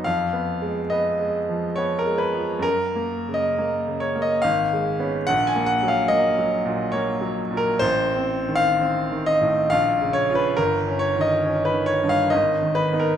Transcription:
<<
  \new Staff \with { instrumentName = "Grand piano" } { \time 3/4 \key fis \major \tempo 4 = 70 f''4 ees''4 cis''16 ais'16 ces''8 | ais'8. dis''8. cis''16 dis''16 eis''4 | fis''16 gis''16 fis''16 eis''16 dis''4 cis''8. ais'16 | c''8. eis''8. ees''8 eis''8 cis''16 b'16 |
ais'8 cis''16 dis''8 b'16 cis''16 eis''16 dis''8 b'16 ais'16 | }
  \new Staff \with { instrumentName = "Grand piano" } { \clef bass \time 3/4 \key fis \major \tuplet 3/2 { f,8 ces'8 aes8 ces'8 aes8 f8 ces'8 aes8 f8 } | \tuplet 3/2 { fis,8 ais8 cis8 ais8 cis8 ais8 gis,,8 gis8 <b cis'>8 } | \tuplet 3/2 { ais,,8 ais8 fis8 ais8 fis8 ais,8 ais8 fis8 ais,8 } | \tuplet 3/2 { a,,8 c'8 ees8 c'8 ees8 a,8 ais,,8 cis8 <cis' eis'>8 } |
\tuplet 3/2 { g,,8 cis'8 dis8 cis'8 dis8 g,8 gis,,8 dis8 <b dis'>8 } | }
>>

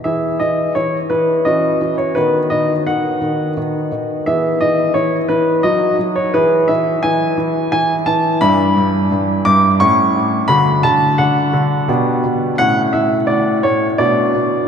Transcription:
<<
  \new Staff \with { instrumentName = "Grand piano" } { \time 3/4 \key e \major \tempo 4 = 86 << { e''8 dis''8 cis''8 b'8 dis''8. cis''16 | b'8 dis''8 fis''4. r8 | e''8 dis''8 cis''8 b'8 dis''8. cis''16 | b'8 e''8 gis''4 gis''8 a''8 |
\key d \major b''4. d'''8 cis'''4 | b''8 a''8 fis''4 r4 | fis''8 e''8 d''8 cis''8 d''4 | } \\ { <e' gis'>2 <cis' fis'>4 | <b fis'>2. | <b gis'>2 <dis' fis'>4 | <e' gis'>2. |
<d' e'>2 <cis' e'>4 | <d' fis'>2 <d' g'>4 | <cis' e'>2 <d' fis'>4 | } >> }
  \new Staff \with { instrumentName = "Grand piano" } { \clef bass \time 3/4 \key e \major e8 e8 e8 e8 e8 e8 | dis8 dis8 dis8 dis8 dis8 dis8 | e8 e8 e8 e8 fis8 fis8 | e8 e8 e8 e8 e8 e8 |
\key d \major g,8 g,8 g,8 g,8 a,8 a,8 | d8 d8 d8 d8 b,8 b,8 | a,8 a,8 a,8 a,8 b,8 b,8 | }
>>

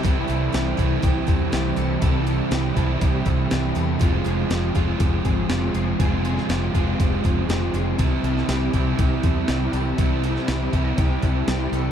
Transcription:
<<
  \new Staff \with { instrumentName = "Twelve-string acoustic guitar" } { \time 4/4 \key c \major \tempo 4 = 120 a'8 a'8 g'8 a'8 g'8 a'8 g'8 a'8 | a'8 a'8 g'8 a'8 g'8 a'8 g'8 a'8 | aes'8 aes'8 g'8 aes'8 g'8 aes'8 g'8 aes'8 | aes'8 aes'8 g'8 aes'8 g'8 aes'8 g'8 aes'8 |
a'8 a'8 g'8 a'8 g'8 a'8 g'8 a'8 | a'8 a'8 g'8 a'8 g'8 a'8 g'8 a'8 | }
  \new Staff \with { instrumentName = "Overdriven electric guitar" } { \time 4/4 \key c \major <c e g c' e'>8 <g c' e'>8 <e g c' e'>8 <g c' e'>4. <e g c' e'>8 <g c' e'>8 | <c e g c' e'>8 <g c' e'>8 <e g c' e'>8 <g c' e'>4. <e g c' e'>8 <g c' e'>8 | <f, c f aes c' f'>8 <f aes c' f'>8 <f aes c' f'>8 <f aes c' f'>4. <f aes c' f'>8 <f aes c' f'>8 | <f, c f aes c' f'>8 <f aes c' f'>8 <f aes c' f'>8 <f aes c' f'>4. <f aes c' f'>8 <f aes c' f'>8 |
<c e g c' e'>8 <g c' e'>8 <e g c' e'>8 <g c' e'>4. <e g c' e'>8 <g c' e'>8 | <c e g c' e'>8 <g c' e'>8 <e g c' e'>8 <g c' e'>4. <e g c' e'>8 <g c' e'>8 | }
  \new Staff \with { instrumentName = "Overdriven electric guitar" } { \clef bass \time 4/4 \key c \major <c e g c' e'>4. <c e g c' e'>2~ <c e g c' e'>8 | <c e g c' e'>4. <c e g c' e'>2~ <c e g c' e'>8 | <f aes c' f'>4. <f aes c' f'>2~ <f aes c' f'>8 | <f aes c' f'>4. <f aes c' f'>2~ <f aes c' f'>8 |
<c g c' e'>4. <c g c' e'>2~ <c g c' e'>8 | <c g c' e'>4. <c g c' e'>2~ <c g c' e'>8 | }
  \new Staff \with { instrumentName = "Fingered electric bass" } { \clef bass \time 4/4 \key c \major c,8 c,8 c,8 c,8 c,8 e,8 c,8 c,8 | c,4 c,8 c,8 c,8 c,8 c,8 e,8 | f,,8 f,,8 f,,8 f,,8 f,,8 aes,,8 f,,8 f,,8 | f,,4 f,,8 f,,8 f,,8 f,,8 f,,8 f,,8 |
c,8 c,8 c,8 c,8 c,8 e,8 c,8 c,8 | c,4 c,8 c,8 c,8 c,8 c,8 c,8 | }
  \new DrumStaff \with { instrumentName = "Drums" } \drummode { \time 4/4 <hh bd>8 hh8 <hh sn>8 <hh bd>8 <hh bd>8 <hh bd>8 <hh sn>8 hh8 | <hh bd>8 hh8 <hh sn>8 <hh bd>8 <hh bd>8 <hh bd>8 <hh sn>8 hh8 | <hh bd>8 hh8 <hh sn>8 <hh bd>8 <hh bd>8 <hh bd>8 <hh sn>8 hh8 | <hh bd>8 hh16 sn16 <hh sn>8 <hh bd>8 <hh bd>8 <hh bd>8 <hh sn>8 hh8 |
<hh bd>8 hh16 sn16 <hh sn>8 <hh bd>8 <hh bd>8 <hh bd>8 <hh sn>8 hh8 | <hh bd>8 hh16 sn16 <hh sn>8 <hh bd>8 <hh bd>8 <hh bd>8 <hh sn>8 hh8 | }
>>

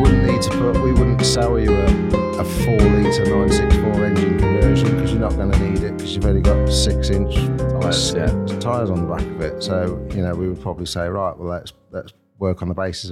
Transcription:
<<
  \new Staff \with { instrumentName = "Nylon-string guitar" } { \time 4/4 \key f \minor \tempo 4 = 132 bes'8 c''4 c''4. r8 aes'8~ | aes'8 c''4 bes'8 aes'8 bes'4 aes'8~ | aes'8 aes'4 bes'2 r8 | r1 |
r1 | r1 | r1 | }
  \new Staff \with { instrumentName = "Tine electric piano" } { \time 4/4 \key f \minor r1 | r1 | r1 | r2 c''4. <g' aes'>8 |
g'8 c''8 b'8 a'8 bes'8 des'8 e'8 g'8 | aes'8 c''8 r2 g'4~ | g'8 bes'8 c''8 des''4. r4 | }
  \new Staff \with { instrumentName = "Tine electric piano" } { \time 4/4 \key f \minor r1 | r1 | r1 | <aes ees'>4. r2 r8 |
<e bes des'>4. r2 r8 | <aes ees'>4. r2 r8 | <e bes des'>1 | }
  \new Staff \with { instrumentName = "Nylon-string guitar" } { \time 4/4 \key f \minor << { <f bes des'>4 <f bes des'>4 <bes e' g'>8 <bes e' g'>4. | <aes ees' g'>4. r8 <aes ees' g'>8 r8 <aes ees' g'>4 | <aes ees' g'>4 <aes ees' g'>4 <e bes des'>8 <e bes des'>4. | <aes ees' g'>2 <aes ees' g'>2 |
<e bes des'>8 r8 <e bes des'>4 r8 <e bes des'>4. | <aes ees' g'>4 <aes ees' g'>4 r8 <aes ees' g'>4 <e bes>8~ | <e bes>4 <e bes des'>4 r8 <e bes des'>4 <e bes des'>8 | } \\ { g,2 c2 | f2 c2 | f2 c2 | f2 c2 |
c2 g,2 | f2 c2 | c2 g,2 | } >> }
  \new Staff \with { instrumentName = "Upright bass" } { \clef bass \time 4/4 \key f \minor g,,8 g,,4 des,8 c,2 | f,8 f,4 c,8 c,2 | f,8 f,4 g,8 c,2 | f,8 f,4 c,8 c,2 |
c,8 c,4 g,8 g,2 | f,8 f,4 c,8 c,2 | c,8 c,4 g,8 g,2 | }
  \new DrumStaff \with { instrumentName = "Drums" } \drummode { \time 4/4 <hh bd ss>8 hh8 <hh ss>8 <hh bd>8 <hh bd>8 <hh ss>8 hh8 <hh bd>8 | <hh bd ss>8 hh8 hh8 <hh bd>8 <hh bd ss>8 hh8 hh8 <hh bd>8 | <hh bd ss>8 hh8 <hh ss>8 <hh bd>8 <hh bd>8 <hh ss>8 hh8 <hh bd>8 | <hh bd ss>8 hh8 hh8 hh8 <hh bd ss>8 hh8 hh8 hh8 |
<hh bd ss>8 hh8 <hh ss>8 hh8 <hh bd>8 <hh ss>8 hh8 hh8 | <hh bd ss>8 hh8 hh8 hh8 <hh bd ss>8 hh8 hh8 hh8 | <hh bd ss>8 hh8 <hh ss>8 hh8 <hh bd>8 <hh ss>8 hh8 <hh bd>8 | }
>>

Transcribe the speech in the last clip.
wouldn't need to put we wouldn't sell you a a four litre 964 engine conversion because you're not going to need it because you've only got six inch Tires, yeah. tires on the back of it. So you know we would probably say right, well let's let's work on the basis